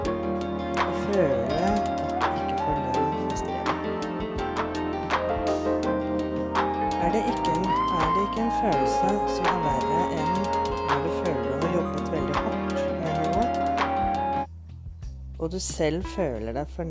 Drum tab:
HH |x-----------x-----------x-----------x-----------x--x--x--x--x---x---x---x-----------x-----------|x-----------x-----------x-----------x-----------x-----x-----x-----------x-----------o-----------|x-----------x-----------x-----------x-----------x--x--x--x--x---x---x---x-----------x-----------|x-----------x-----------x-----------x-----------x--x--x--x--x---x---x---x-----------x-----------|
CP |------------------------x-----------------------------------------------x-----------------------|------------------------x-----------------------------x-----------------x-----------------------|------------------------x-----------------------------------------------x-----------------------|------------------------x-----------------------------------------------x-----------------------|
SD |------------------------------------------------------------------------r-----------------------|------------------------------------------------------------------------r-----------------------|------------------------------------------------------------------------r-----------------------|------------------------------------------------------------------------r-----------------------|
BD |o-----------o-----------------------------o-----------------o-----o-----------------o-----------|------------o-----------------------------o-----------------------o-----------------------------|o-----------o-----------------------------o-----------------o-----o-----------------o-----------|------------o-----------------------------o-----------------------o-----------------------------|

HH |x-----------x-----------x-----------x-----------x--x--x--x--x---x---x---x-----------x-----------|
CP |------------------------x-----------------------------------------------x-----------------------|
SD |------------------------------------------------------------------------r-----------------------|
BD |o-----------o-----------------------------o-----------------o-----o-----------------o-----------|